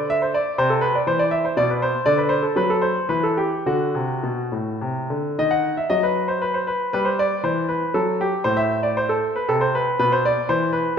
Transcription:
0.00 0.31 D3 medium
0.00 0.11 D5 medium
0.10 0.22 E5 medium
0.22 0.34 C5 medium
0.34 0.55 D5 medium
0.58 0.94 C3 medium
0.58 0.71 C5 medium
0.70 0.83 A4 medium
0.81 0.95 B4 medium
0.95 1.08 D5 medium
1.07 1.43 E3 medium
1.07 1.20 C5 medium
1.19 1.32 D5 medium
1.31 1.45 E5 medium
1.45 1.58 C5 medium
1.57 1.93 B2 medium
1.57 1.70 D5 medium
1.70 1.82 B4 medium
1.82 2.03 C5 medium
2.06 2.43 D3 medium
2.06 2.19 D5 medium
2.18 2.31 B4 medium
2.29 2.43 C5 medium
2.42 2.56 A4 medium
2.56 2.95 F#3 medium
2.56 2.70 B4 medium
2.70 2.84 A4 medium
2.82 3.06 C5 medium
3.09 3.50 E3 medium
3.09 3.24 B4 medium
3.23 3.38 A4 medium
3.37 3.67 G4 medium
3.66 3.94 D3 medium
3.66 4.81 F#4 medium
3.95 4.23 C3 medium
4.23 4.51 B2 medium
4.52 4.80 A2 soft
4.81 5.09 C3 medium
5.10 5.37 D3 soft
5.39 5.76 D#3 medium
5.39 5.52 D#5 medium
5.51 5.78 F#5 medium
5.77 5.91 E5 medium
5.90 6.65 F#3 medium
5.90 6.03 D#5 medium
6.03 6.29 B4 medium
6.28 6.42 C5 medium
6.42 6.55 B4 medium
6.54 6.68 C5 medium
6.67 6.92 B4 medium
6.93 7.31 G3 medium
6.93 7.07 B4 medium
7.05 7.19 C5 medium
7.19 7.41 D5 medium
7.44 7.81 E3 medium
7.44 7.66 C5 medium
7.69 7.95 B4 medium
7.94 8.31 F#3 medium
7.94 8.21 A4 medium
8.21 8.42 G4 medium
8.44 9.18 A2 medium
8.44 8.58 C5 medium
8.57 8.79 E5 medium
8.83 8.96 D5 medium
8.97 9.10 C5 medium
9.09 9.35 A4 medium
9.36 9.48 B4 medium
9.49 9.84 C3 medium
9.49 9.61 A4 medium
9.61 9.73 C5 medium
9.75 9.98 B4 medium
9.99 10.34 B2 medium
9.99 10.11 B4 medium
10.12 10.24 C5 medium
10.25 10.49 D5 medium
10.49 10.84 E3 medium
10.49 10.69 C5 medium
10.73 10.93 B4 medium

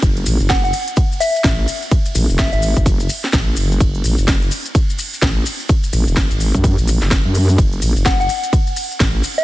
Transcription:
0.02 0.25 F#1 loud
0.02 kick loud
0.02 closed hi-hat medium
0.02 ride medium
0.02 maracas soft
0.17 closed hi-hat medium
0.26 0.38 A1 loud
0.26 open hi-hat loud
0.26 maracas loud
0.40 0.72 F#1 medium
0.40 maracas soft
0.50 0.59 F#5 medium
0.50 kick loud
0.50 snare loud
0.50 closed hi-hat medium
0.50 ride medium
0.50 maracas medium
0.64 0.70 F#5 medium
0.64 maracas soft
0.73 open hi-hat loud
0.73 maracas loud
0.88 closed hi-hat medium
0.88 maracas soft
0.97 kick loud
0.97 closed hi-hat medium
0.97 ride medium
0.97 maracas medium
1.12 maracas soft
1.20 1.58 E5 loud
1.20 open hi-hat loud
1.20 maracas medium
1.36 maracas soft
1.44 1.66 A1 medium
1.44 kick loud
1.44 snare loud
1.44 closed hi-hat medium
1.44 ride medium
1.44 maracas medium
1.68 open hi-hat loud
1.68 maracas medium
1.82 maracas soft
1.91 kick loud
1.91 closed hi-hat medium
1.91 ride medium
1.91 maracas medium
2.05 closed hi-hat medium
2.05 maracas soft
2.15 2.27 A1 loud
2.15 open hi-hat loud
2.15 maracas loud
2.29 2.37 E1 loud
2.29 maracas soft
2.39 2.51 F#1 loud
2.39 2.48 E5 medium
2.39 kick loud
2.39 snare loud
2.39 closed hi-hat medium
2.39 ride medium
2.39 maracas medium
2.52 2.74 G#1 loud
2.52 2.59 E5 medium
2.52 closed hi-hat soft
2.52 maracas soft
2.62 open hi-hat loud
2.62 maracas medium
2.77 3.08 F#1 loud
2.77 kick medium
2.77 closed hi-hat medium
2.77 maracas soft
2.86 kick loud
2.86 closed hi-hat medium
2.86 ride medium
2.86 maracas medium
3.00 closed hi-hat soft
3.00 maracas soft
3.09 open hi-hat loud
3.09 maracas loud
3.24 snare soft
3.24 maracas soft
3.33 3.55 A1 loud
3.33 kick loud
3.33 snare loud
3.33 closed hi-hat medium
3.33 ride medium
3.33 maracas medium
3.56 3.79 F#1 loud
3.56 open hi-hat loud
3.56 maracas medium
3.72 maracas soft
3.80 4.03 F#1 loud
3.80 kick loud
3.80 closed hi-hat medium
3.80 ride medium
3.80 maracas medium
3.95 closed hi-hat medium
4.04 4.16 A1 loud
4.04 open hi-hat loud
4.04 maracas loud
4.18 4.50 F#1 medium
4.18 maracas soft
4.28 kick loud
4.28 snare loud
4.28 closed hi-hat medium
4.28 ride medium
4.28 maracas medium
4.42 maracas soft
4.51 open hi-hat loud
4.51 maracas medium
4.66 closed hi-hat medium
4.66 maracas soft
4.75 kick loud
4.75 closed hi-hat medium
4.75 ride medium
4.75 maracas medium
4.90 maracas soft
4.99 open hi-hat loud
4.99 maracas medium
5.13 maracas soft
5.22 5.44 A1 loud
5.22 kick loud
5.22 snare loud
5.22 closed hi-hat medium
5.22 ride medium
5.22 maracas medium
5.46 open hi-hat loud
5.46 maracas medium
5.60 maracas soft
5.69 kick loud
5.69 closed hi-hat medium
5.69 ride medium
5.69 maracas medium
5.83 closed hi-hat medium
5.83 maracas soft
5.93 6.05 A1 loud
5.93 open hi-hat loud
5.93 maracas loud
6.07 6.15 E1 loud
6.07 maracas soft
6.17 6.29 F#1 loud
6.17 kick loud
6.17 snare loud
6.17 closed hi-hat medium
6.17 ride medium
6.17 maracas medium
6.31 6.52 G#1 loud
6.31 closed hi-hat soft
6.31 maracas soft
6.40 open hi-hat loud
6.40 maracas medium
6.55 6.76 F#2 medium
6.55 kick medium
6.55 closed hi-hat medium
6.55 maracas soft
6.64 kick loud
6.64 closed hi-hat medium
6.64 ride medium
6.64 maracas medium
6.78 6.99 A1 loud
6.78 closed hi-hat soft
6.78 maracas soft
6.88 open hi-hat loud
6.88 maracas loud
7.02 7.23 F#1 loud
7.02 snare soft
7.02 maracas soft
7.11 kick loud
7.11 snare loud
7.11 closed hi-hat medium
7.11 ride medium
7.11 maracas soft
7.25 7.57 F#2 medium
7.35 open hi-hat loud
7.35 maracas loud
7.49 maracas soft
7.58 7.81 F#1 loud
7.58 kick loud
7.58 closed hi-hat medium
7.58 ride medium
7.58 maracas medium
7.73 closed hi-hat medium
7.82 7.94 A1 medium
7.82 open hi-hat loud
7.82 maracas medium
7.96 8.28 F#1 loud
7.96 maracas soft
8.06 8.15 F#5 medium
8.06 kick loud
8.06 snare loud
8.06 closed hi-hat medium
8.06 ride medium
8.06 maracas medium
8.20 8.26 F#5 medium
8.20 maracas soft
8.29 open hi-hat medium
8.29 maracas medium
8.44 closed hi-hat medium
8.44 maracas soft
8.53 kick loud
8.53 closed hi-hat medium
8.53 ride medium
8.53 maracas medium
8.67 maracas soft
8.76 open hi-hat loud
8.76 maracas medium
8.91 maracas soft
9.00 9.22 A1 loud
9.00 kick loud
9.00 snare loud
9.00 closed hi-hat medium
9.00 ride medium
9.00 maracas soft
9.24 open hi-hat loud
9.24 maracas medium
9.38 9.43 E5 loud
9.38 maracas soft

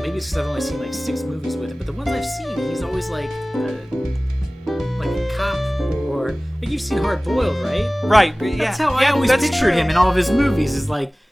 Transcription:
0.00 0.28 D2 medium
0.00 0.14 C#3 medium
0.00 0.14 E4 soft
0.00 0.14 F#4 medium
0.00 0.14 A4 medium
0.00 0.19 D5 medium
0.20 ride soft
0.32 0.67 D2 medium
0.32 0.60 D5 medium
0.32 ride medium
0.56 1.04 C4 medium
0.56 1.04 D4 medium
0.56 1.04 G#4 medium
0.56 1.04 C5 medium
0.56 0.70 C#5 medium
0.69 1.77 E2 medium
0.69 1.28 C5 medium
0.69 ride medium
0.94 snare soft
1.06 1.29 C4 medium
1.06 1.29 D4 medium
1.06 1.29 G#4 soft
1.06 1.29 B4 medium
1.06 ride medium
1.44 1.66 C4 medium
1.44 1.66 D4 soft
1.44 1.66 G#4 medium
1.44 1.66 B4 medium
1.44 hi-hat pedal medium
1.44 ride medium
1.68 ride soft
1.81 2.76 A1 medium
1.81 ride medium
2.05 2.17 C4 medium
2.05 2.17 D4 medium
2.05 2.18 G4 medium
2.05 2.18 B4 medium
2.05 2.46 F5 loud
2.05 kick medium
2.05 ride medium
2.18 hi-hat pedal medium
2.43 2.57 D5 medium
2.43 ride soft
2.56 2.78 C4 medium
2.56 2.78 D4 medium
2.56 2.78 G4 medium
2.56 2.78 B4 medium
2.56 2.84 C5 medium
2.56 ride medium
2.80 2.92 A#1 medium
2.80 3.93 A4 medium
2.92 4.01 A1 medium
2.92 ride medium
3.30 hi-hat pedal medium
3.30 ride medium
3.54 3.66 C4 medium
3.54 3.66 D4 medium
3.54 3.66 G4 medium
3.54 3.67 B4 medium
3.54 ride soft
3.68 hi-hat pedal medium
3.68 ride medium
3.91 4.04 C3 medium
3.91 4.03 D4 soft
3.91 4.04 E4 medium
3.91 4.04 G4 soft
3.91 4.04 B4 medium
3.91 ride soft
4.04 4.41 C2 medium
4.04 ride medium
4.30 ride medium
4.42 4.78 E2 medium
4.42 hi-hat pedal medium
4.66 4.78 D4 medium
4.66 4.78 E4 medium
4.66 4.79 G4 medium
4.66 4.79 B4 medium
4.66 ride soft
4.79 5.15 B1 medium
4.79 5.02 B4 medium
4.79 ride medium
5.02 5.16 D4 medium
5.02 5.16 F4 medium
5.02 5.16 G#4 medium
5.02 5.16 B4 medium
5.02 5.17 C5 medium
5.02 ride soft
5.14 5.53 A#1 medium
5.14 5.38 C5 medium
5.14 ride medium
5.39 5.87 D5 loud
5.53 5.90 C2 medium
5.53 hi-hat pedal medium
5.53 ride medium
5.79 6.14 D4 medium
5.79 6.14 F4 medium
5.79 6.14 G#4 medium
5.79 6.14 C5 medium
5.91 6.27 D2 medium
5.91 ride medium
6.15 6.27 D4 medium
6.15 6.27 F4 medium
6.15 6.28 G4 medium
6.15 6.28 A4 medium
6.28 6.65 D#2 medium
6.28 ride medium
6.66 7.02 C#2 medium
6.66 hi-hat pedal medium
6.66 ride medium
6.90 7.02 D4 medium
6.90 7.02 F4 medium
6.90 7.03 G4 medium
6.90 7.03 A#4 medium
6.90 ride soft
7.03 7.39 D2 medium
7.03 7.15 A#4 medium
7.03 ride medium
7.28 7.40 C4 medium
7.28 7.40 D#4 medium
7.28 7.40 G4 medium
7.28 7.40 A4 medium
7.28 7.41 A#4 medium
7.40 7.77 F2 medium
7.40 7.65 C5 medium
7.40 ride medium
7.64 8.15 D5 loud
7.64 snare medium
7.64 ride medium
7.78 8.14 G2 medium
8.02 8.14 C4 medium
8.02 8.14 D#4 medium
8.02 8.14 G4 medium
8.02 8.15 A4 medium
8.15 8.51 A2 medium
8.15 hi-hat pedal medium
8.15 ride medium
8.40 8.52 C4 medium
8.40 8.52 D4 medium
8.40 8.52 F4 medium
8.40 8.52 A4 medium
8.40 ride soft
8.52 8.88 A#2 medium
8.52 ride medium
8.89 9.26 G2 medium
8.89 hi-hat pedal medium
8.89 ride medium
9.14 9.62 C4 medium
9.14 9.62 D4 medium
9.14 9.62 F4 medium
9.14 9.62 A#4 medium
9.14 9.49 A#4 medium
9.14 snare soft
9.14 ride soft
9.26 9.63 F2 medium
9.26 ride medium
9.52 9.87 F5 loud
9.64 9.77 D#2 medium
9.64 ride medium
9.77 9.88 C#2 medium
9.89 10.01 A#1 medium
9.89 10.05 D#5 medium
10.02 10.38 A#1 medium
10.02 10.64 C#5 medium
10.02 hi-hat pedal medium
10.02 ride medium
10.26 10.74 A#3 medium
10.26 10.74 C#4 medium
10.26 10.74 F4 medium
10.26 10.75 G4 medium
10.26 ride soft
10.39 10.76 G1 medium
10.39 ride medium
10.76 10.94 G#1 medium
10.76 ride medium

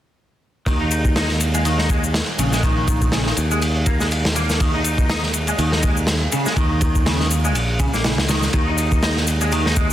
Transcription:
0.66 2.20 D#2 medium
0.66 0.79 D#3 medium
0.66 kick medium
0.66 ride medium
0.66 shaker soft
0.81 1.15 D#4 medium
0.91 ride medium
0.91 shaker medium
1.05 kick medium
1.05 shaker soft
1.16 1.28 D#4 medium
1.16 snare loud
1.16 ride medium
1.16 shaker soft
1.29 snare soft
1.41 ride medium
1.41 shaker medium
1.54 1.64 G#3 medium
1.54 ride soft
1.54 shaker soft
1.65 1.78 D#3 medium
1.65 ride medium
1.65 shaker soft
1.78 1.89 D#4 medium
1.78 snare soft
1.89 2.03 G#3 medium
1.89 kick medium
1.89 ride medium
1.89 shaker medium
2.04 shaker soft
2.14 snare loud
2.14 ride medium
2.14 shaker soft
2.39 3.31 A#1 medium
2.39 2.51 C#3 medium
2.39 ride medium
2.39 shaker medium
2.52 2.63 G#3 medium
2.52 snare soft
2.52 shaker soft
2.63 3.12 D#3 medium
2.63 kick loud
2.63 ride medium
2.63 shaker soft
2.88 kick medium
2.88 ride medium
2.88 shaker medium
3.02 kick medium
3.02 shaker soft
3.12 3.25 C#3 medium
3.12 snare loud
3.12 ride medium
3.12 shaker soft
3.27 3.32 D#3 medium
3.27 snare soft
3.37 5.53 D#2 medium
3.37 ride medium
3.37 shaker medium
3.51 3.61 G#3 medium
3.51 shaker soft
3.62 ride medium
3.62 shaker soft
3.86 3.99 A#3 medium
3.86 kick medium
3.86 ride medium
3.86 shaker medium
4.00 4.06 G#3 medium
4.00 snare soft
4.00 shaker soft
4.11 ride medium
4.11 shaker soft
4.25 snare loud
4.36 4.59 A#3 medium
4.36 ride medium
4.36 shaker medium
4.49 snare soft
4.49 shaker soft
4.60 4.73 D#3 medium
4.60 kick loud
4.60 ride medium
4.60 shaker soft
4.74 5.09 D#4 medium
4.84 ride medium
4.84 shaker medium
4.98 kick medium
4.98 shaker soft
5.09 5.22 D#4 medium
5.09 snare loud
5.09 ride medium
5.09 shaker soft
5.23 snare soft
5.33 ride medium
5.33 shaker medium
5.47 5.58 G#3 medium
5.47 ride soft
5.47 shaker soft
5.58 6.26 D#2 medium
5.58 5.71 D#3 loud
5.58 ride medium
5.58 shaker soft
5.72 5.82 D#4 medium
5.72 snare soft
5.83 5.96 G#3 medium
5.83 kick medium
5.83 ride medium
5.83 shaker medium
5.97 shaker soft
6.07 snare loud
6.07 ride medium
6.07 shaker soft
6.32 6.45 C#3 medium
6.32 ride medium
6.32 shaker medium
6.46 6.56 G#3 medium
6.46 snare soft
6.46 shaker soft
6.57 7.55 D#2 medium
6.57 7.05 D#3 medium
6.57 kick loud
6.57 ride medium
6.57 shaker soft
6.81 kick medium
6.81 ride medium
6.81 shaker medium
6.95 kick medium
6.95 shaker soft
7.06 7.18 C#3 medium
7.06 snare loud
7.06 ride medium
7.06 shaker soft
7.20 7.26 D#3 medium
7.20 snare soft
7.31 ride medium
7.31 shaker medium
7.44 7.54 G#3 medium
7.44 shaker soft
7.55 8.18 A#1 medium
7.55 ride medium
7.55 shaker soft
7.80 7.87 C#3 medium
7.80 kick medium
7.80 ride medium
7.80 shaker medium
7.93 8.03 A#3 medium
7.93 snare soft
7.93 shaker soft
8.04 8.17 C#3 medium
8.04 snare loud
8.04 ride medium
8.04 shaker soft
8.18 8.48 C#2 medium
8.18 snare loud
8.29 8.41 D#3 medium
8.29 snare loud
8.29 ride medium
8.29 shaker medium
8.42 snare soft
8.42 shaker soft
8.53 9.92 D#2 medium
8.53 8.66 D#3 medium
8.53 kick loud
8.53 ride medium
8.53 shaker soft
8.67 9.01 D#4 medium
8.78 ride medium
8.78 shaker medium
8.92 kick medium
8.92 shaker soft
9.03 9.15 D#4 medium
9.03 snare loud
9.03 ride medium
9.03 shaker soft
9.17 snare soft
9.27 ride medium
9.27 shaker medium
9.41 9.51 G#3 medium
9.41 ride soft
9.41 shaker soft
9.52 9.64 D#3 medium
9.52 ride medium
9.52 shaker soft
9.66 9.76 D#4 medium
9.66 snare soft
9.76 9.90 G#3 medium
9.76 kick medium
9.76 ride medium
9.76 shaker medium

